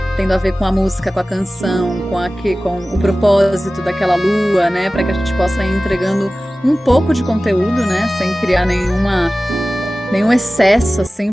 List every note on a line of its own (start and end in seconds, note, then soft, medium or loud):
0.00 0.95 F1 medium
0.00 0.98 G#3 soft
0.00 0.99 C4 soft
0.00 0.99 D#4 soft
0.00 1.00 G4 soft
0.00 0.65 C5 medium
0.00 0.97 C5 medium
0.00 4.89 F5 medium
0.00 0.97 D#6 medium
0.99 2.92 A#1 medium
0.99 2.94 A#4 medium
0.99 2.94 D6 medium
1.60 2.94 G#3 soft
1.60 2.95 A#3 soft
1.67 2.97 D4 soft
1.67 2.99 F4 soft
1.99 2.76 A#4 soft
2.48 3.17 G#4 soft
2.93 4.89 D#2 medium
2.93 4.92 F#3 soft
2.93 4.93 A#3 soft
2.93 4.91 D#5 medium
2.93 4.92 D#6 medium
2.97 4.95 C#4 soft
2.97 4.92 C#5 medium
3.05 4.97 F4 soft
3.66 4.65 C#5 medium
4.63 4.98 A#4 medium
4.93 5.87 C2 medium
4.93 6.89 G3 medium
4.93 6.90 A#3 soft
4.93 6.91 C#4 soft
4.93 6.87 C5 medium
4.93 6.90 C5 medium
4.93 6.87 E5 medium
4.93 6.87 A#5 medium
4.93 6.87 C#6 medium
4.98 6.92 E4 medium
5.92 6.85 C3 medium
6.90 8.47 F2 medium
6.90 8.85 G#3 soft
6.90 10.75 B3 medium
6.90 8.85 B3 soft
6.90 8.85 D#4 soft
6.90 8.86 F4 soft
6.90 8.82 F5 medium
6.90 10.74 G#5 medium
6.90 8.82 D#6 medium
7.60 8.60 D#5 loud
8.52 8.82 A1 medium
8.59 8.92 B4 medium
8.84 10.74 A#1 medium
8.84 10.76 A#5 medium
8.84 10.76 D6 medium
8.90 10.81 D5 medium
9.49 10.77 G#3 soft
9.49 10.79 B3 soft
9.49 10.79 D4 soft
9.49 10.80 F4 soft
9.83 10.27 D5 soft
10.07 10.47 B4 soft
10.32 10.61 A#4 soft
10.58 10.89 G#4 soft
10.77 11.07 D#2 medium
10.77 11.07 G#3 soft
10.77 11.07 C#4 soft
10.77 11.07 F#4 medium
10.77 11.07 G#4 medium
10.77 11.07 F5 medium
10.77 11.07 F5 soft
10.77 11.07 C#6 medium
10.81 11.07 F#4 soft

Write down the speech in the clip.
tendo a ver com a música, com a canção, com, a, com o propósito daquela lua, né, para que a gente possa ir entregando um pouco de conteúdo, né, sem criar nenhuma nenhum excesso, assim,